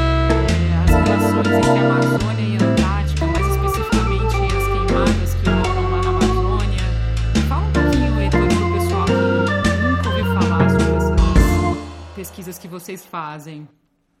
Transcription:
Already playing: tonewheel organ C2, alto saxophone E4
0.30 hollow-body jazz guitar A#3 E4 A4, ride
0.48 tonewheel organ E2, kick, snare, hi-hat pedal, ride
0.87 tonewheel organ A#3 D4 E4 A4, kick, ride
1.05 tonewheel organ G2, kick, ride
1.45 tonewheel organ A#3 D4 E4 A#4, ride
1.63 tonewheel organ C3, kick, hi-hat pedal, ride
2.02 ride
2.20 tonewheel organ A2, kick, ride
2.59 hollow-body jazz guitar G3 C4 E4, ride
2.77 tonewheel organ D2, kick, snare, hi-hat pedal, ride
3.17 ride
3.21 tonewheel organ E4
3.35 tonewheel organ C2, kick, ride
3.39 tonewheel organ G4
3.74 tonewheel organ C2 A4, ride
3.89 tonewheel organ A#1 A#4, kick, snare, hi-hat pedal, ride
3.96 tonewheel organ A4
4.07 tonewheel organ G4
4.19 tonewheel organ A4
4.31 tonewheel organ G4, ride
4.49 tonewheel organ G1 G4, kick, ride
4.88 hollow-body jazz guitar F3 A#3 C4, ride
5.06 tonewheel organ F1, kick, snare, hi-hat pedal, ride
5.45 hollow-body jazz guitar F#3 A#3 E4 G#4, tonewheel organ A#4, ride
5.64 tonewheel organ F#1 F#4, kick, ride
6.03 ride
6.21 tonewheel organ G#1, kick, snare, hi-hat pedal, ride
6.60 ride
6.78 tonewheel organ A1, kick, ride
7.17 ride
7.35 tonewheel organ D2, kick, snare, hi-hat pedal, ride
7.74 hollow-body jazz guitar F3 A#3 D4, tonewheel organ D4, ride
7.92 tonewheel organ C2, kick, ride
8.32 hollow-body jazz guitar F3 A#3 D4, tonewheel organ F4, ride
8.50 tonewheel organ F2, kick, snare, hi-hat pedal, ride
8.89 tonewheel organ G4, ride
9.07 tonewheel organ G2 A#4, hollow-body jazz guitar F3 A#3 C4, kick, ride
9.47 tonewheel organ D5, ride
9.64 tonewheel organ F2, kick, snare, hi-hat pedal, ride
10.03 tonewheel organ C5, ride
10.21 tonewheel organ F#2 A#4
10.40 snare
10.60 hollow-body jazz guitar F#3 A#3 E4 G#4, mid tom
10.77 tonewheel organ D#2, snare, hi-hat pedal
11.18 kick, crash
11.35 tonewheel organ F2 F4, hollow-body jazz guitar D#3 A3 D4, kick, floor tom, open hi-hat

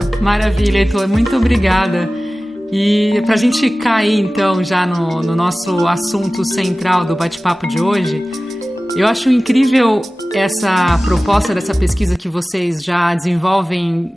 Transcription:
Already playing: singing bowl D5
0.01 analog synth bass F1, frame drum, shaker
0.13 cross-stick, shaker
0.41 analog synth bass A#1, marimba A4, shaker
0.57 marimba C4, kick, shaker
0.69 marimba A4, shaker
0.98 shaker
1.14 marimba D4, kick, shaker
1.26 marimba F4, cross-stick, shaker
1.42 analog synth bass D2, marimba A3, cross-stick
1.54 kick, cross-stick, shaker
1.70 analog synth bass F1, marimba A#3, cross-stick, shaker
1.82 marimba A#3, singing bowl D5, shaker
1.99 marimba D#4
2.11 marimba D#4, shaker
2.28 shaker
2.40 shaker
2.55 marimba G4
2.68 shaker
2.84 shaker
2.96 shaker
3.12 marimba A#3
3.24 marimba A#3, shaker
3.41 shaker
3.52 marimba D#4, shaker
3.80 marimba C4, shaker
3.97 shaker
4.09 marimba A4, shaker
4.25 marimba D4
4.37 marimba D4, shaker
4.54 shaker
4.66 shaker
4.93 marimba F4, shaker
5.10 marimba A#3, shaker
5.22 marimba A4, shaker
5.51 shaker
5.66 marimba D4, shaker
5.78 marimba F4, shaker
5.94 marimba A3
6.07 shaker
6.23 marimba A#3, shaker
6.35 marimba A#3, shaker
6.51 marimba G4
6.63 marimba G4, shaker
6.81 shaker
6.92 shaker
7.08 marimba D5
7.21 shaker
7.37 shaker
7.49 shaker
7.64 marimba A#3
7.76 marimba A#3, shaker
7.94 shaker
8.04 marimba G4, shaker
8.33 marimba D4, shaker
8.50 shaker
8.61 marimba C5, shaker
8.78 marimba F4
8.90 marimba F4, shaker
9.07 shaker
9.19 shaker
9.46 marimba A4, shaker
9.63 marimba C4, shaker
9.74 marimba C5, shaker
10.04 shaker
10.19 marimba F4, shaker
10.31 marimba A4, shaker
10.48 marimba A3
10.60 shaker
10.76 marimba C4, shaker
10.88 analog synth bass C2, marimba A#3, kick, crash, shaker
11.04 marimba D#4
11.16 marimba D#4, frame drum, shaker
11.32 analog synth bass C2, frame drum, shaker
11.45 cross-stick, shaker
11.61 marimba G4
11.73 analog synth bass C2, shaker
11.89 kick, shaker
12.02 shaker

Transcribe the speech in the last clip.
Maravilha, Heitor. Muito obrigada. E para a gente cair, então, já no, no nosso assunto central do bate-papo de hoje, eu acho incrível essa proposta dessa pesquisa que vocês já desenvolvem.